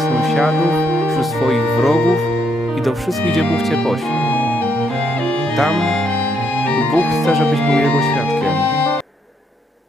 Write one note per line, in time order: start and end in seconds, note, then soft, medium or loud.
0.00 1.29 D#3 medium
0.00 0.11 D4 medium
0.00 1.29 A#4 medium
0.00 1.33 G5 medium
0.12 0.29 C4 medium
0.27 0.44 A#3 medium
0.42 0.58 C4 medium
0.56 0.71 D4 medium
0.72 0.78 D#4 medium
0.87 1.03 F4 medium
1.01 1.15 G4 medium
1.16 1.22 C4 medium
1.31 2.80 A#2 medium
1.31 1.79 D4 medium
1.31 2.80 A#4 medium
1.31 2.83 A#5 medium
1.77 1.93 D#4 medium
1.92 2.06 F4 medium
2.07 2.13 G4 medium
2.22 2.69 F4 medium
2.68 2.84 D#4 medium
2.83 2.97 D4 medium
2.97 3.12 C4 medium
3.12 3.59 G2 medium
3.12 3.99 A#3 medium
3.12 4.04 G4 medium
3.12 3.44 D#5 medium
3.42 3.72 F5 medium
3.58 3.74 G#2 medium
3.73 3.87 A#2 medium
3.73 3.81 G5 medium
3.88 4.02 C3 medium
4.02 4.19 D#3 medium
4.02 4.92 A#3 medium
4.02 4.34 F4 medium
4.02 4.63 G#5 medium
4.17 4.33 D3 medium
4.31 4.48 C3 medium
4.31 4.63 D#4 medium
4.47 4.60 A#2 medium
4.61 4.67 G#2 medium
4.61 4.90 A#4 medium
4.61 4.90 G5 medium
4.76 4.90 A#2 medium
4.90 5.34 C3 medium
4.90 5.19 C4 medium
4.90 6.63 G#4 medium
4.90 5.21 F5 medium
5.20 5.48 F4 medium
5.20 5.51 D5 medium
5.34 5.49 D3 medium
5.49 5.66 A#2 medium
5.49 5.80 D#4 medium
5.49 5.79 D#5 medium
5.64 5.81 G#2 medium
5.78 6.25 G2 medium
5.78 6.68 C4 medium
5.78 6.08 F5 medium
6.08 6.36 G5 medium
6.23 6.37 G#2 medium
6.37 6.43 A#2 medium
6.37 6.68 G#5 medium
6.52 6.68 C3 medium
6.66 6.95 D3 medium
6.66 8.43 A#3 medium
6.66 6.83 G4 medium
6.66 6.95 A#5 medium
6.81 6.97 F4 medium
6.95 7.27 D#3 medium
6.95 7.10 G#4 medium
6.95 7.24 G#5 medium
7.10 7.16 A#4 medium
7.24 8.41 D3 medium
7.24 7.30 C5 medium
7.24 7.54 G5 medium
7.40 7.56 A#4 medium
7.54 7.68 G#4 medium
7.54 7.86 F5 medium
7.69 7.83 G4 medium
7.84 8.00 F4 medium
7.84 8.15 A#5 medium
7.99 8.14 G4 medium
8.13 8.27 G#4 medium
8.13 8.42 G#5 medium
8.28 8.42 A#4 medium
8.41 8.50 D#3 medium
8.41 8.87 C4 medium
8.41 9.01 C5 medium
8.41 8.99 G5 medium
8.71 8.79 D3 medium
8.85 8.99 D4 medium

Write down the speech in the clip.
sąsiadów, wśród swoich wrogów i do wszystkich, gdzie Bóg Cię pośle. Tam Bóg chce, żebyś był Jego świadkiem.